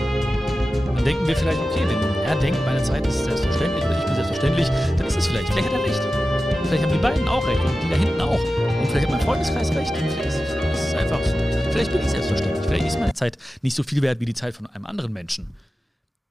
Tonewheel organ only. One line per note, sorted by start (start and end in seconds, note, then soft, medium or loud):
0.00 0.29 G#3 medium
0.00 0.29 C4 medium
0.00 0.29 F4 medium
0.00 0.30 G#4 medium
0.00 0.30 C5 medium
0.33 0.81 G#3 medium
0.33 0.81 C4 medium
0.33 0.82 F4 medium
0.33 0.82 G#4 medium
0.33 0.82 C5 medium
0.86 0.98 G#3 medium
0.86 0.98 C4 medium
0.86 0.99 F4 medium
0.86 0.99 G4 medium
0.86 0.99 D5 medium
1.49 1.97 D4 medium
1.49 1.97 E4 medium
1.49 1.97 G4 medium
1.49 1.97 A4 medium
1.49 1.98 A#4 medium
2.01 2.61 D4 medium
2.01 2.61 E4 medium
2.01 2.62 G4 medium
2.01 2.61 A4 medium
2.01 2.61 A#4 medium
2.66 3.25 A3 medium
2.66 3.25 D4 medium
2.66 3.26 E4 medium
2.66 3.26 G4 medium
2.66 3.26 C5 medium
3.28 3.77 A3 medium
3.28 3.78 D4 medium
3.28 3.78 E4 medium
3.28 3.77 G4 medium
3.28 3.78 C5 medium
3.82 4.41 D4 medium
3.82 4.41 E4 medium
3.82 4.41 G4 medium
3.82 4.41 A4 medium
3.82 4.42 A#4 medium
4.47 4.94 D4 medium
4.47 4.94 E4 medium
4.47 4.94 G4 medium
4.47 4.94 A4 medium
4.47 4.95 A#4 medium
4.98 5.11 A3 medium
4.98 5.11 D4 medium
4.98 5.11 E4 medium
4.98 5.11 G4 medium
4.98 5.11 C5 medium
5.61 6.09 G#3 medium
5.61 6.09 C4 medium
5.61 6.10 F4 medium
5.61 6.10 G4 medium
5.61 6.10 C5 medium
6.11 6.72 G#3 medium
6.11 6.72 C4 medium
6.11 6.73 F4 medium
6.11 6.72 G4 medium
6.11 6.73 C5 medium
6.76 7.15 G#3 medium
6.76 7.16 C4 medium
6.76 7.16 F4 medium
6.76 7.16 G4 medium
6.76 7.16 C5 medium
7.41 7.89 A#3 medium
7.41 7.89 D4 medium
7.41 7.89 E4 medium
7.41 7.90 G4 medium
7.41 7.90 C5 medium
7.92 8.18 A#3 medium
7.92 8.19 D4 medium
7.92 8.19 E4 medium
7.92 8.19 G4 medium
7.92 8.19 C5 medium
8.57 9.05 A#3 medium
8.57 9.05 D4 medium
8.57 9.05 F4 medium
8.57 9.05 G#4 medium
8.57 9.05 C5 medium
9.08 9.20 A#3 medium
9.08 9.22 D4 medium
9.08 9.21 F4 medium
9.08 9.22 G#4 medium
9.08 9.23 C5 medium
9.21 9.81 A#3 medium
9.21 9.81 D#4 medium
9.21 9.81 F4 medium
9.21 9.82 G4 medium
9.21 9.81 C#5 medium
9.85 10.45 A#3 medium
9.85 10.45 D#4 medium
9.85 10.45 F4 medium
9.85 10.46 G4 medium
9.85 10.46 C5 medium
10.49 10.97 A#3 medium
10.49 10.97 D#4 medium
10.49 10.97 F4 medium
10.49 10.98 G4 medium
10.49 10.98 D#5 medium
11.01 11.61 A#3 medium
11.01 11.61 D#4 medium
11.01 11.61 F4 medium
11.01 11.61 G4 medium
11.01 11.61 A#4 medium
11.65 12.13 A#3 medium
11.65 12.13 D#4 medium
11.65 12.13 F4 medium
11.65 12.13 G4 medium
11.65 12.13 C#5 medium
12.17 12.76 A#3 medium
12.17 12.77 D#4 medium
12.17 12.77 F4 medium
12.17 12.77 G4 medium
12.17 12.77 C#5 loud
12.80 13.06 A#3 medium
12.80 13.04 D#4 medium
12.80 13.04 F4 medium
12.80 13.07 G4 medium
12.80 13.07 A#4 medium
13.05 13.11 G#3 medium
13.05 13.11 C#4 medium
13.05 13.11 D#4 medium
13.05 13.11 F4 medium
13.05 13.11 C5 medium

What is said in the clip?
Dann denken wir vielleicht, okay, wenn er denkt, meine Zeit ist selbstverständlich oder ich bin selbstverständlich, dann ist das vielleicht. Vielleicht hat er recht. Vielleicht haben die beiden auch recht und die da hinten auch. Und vielleicht hat mein Freundeskreis recht und vielleicht ist, vielleicht ist, es einfach so. Vielleicht bin ich selbstverständlich. Vielleicht ist meine Zeit nicht so viel wert wie die Zeit von einem anderen Menschen.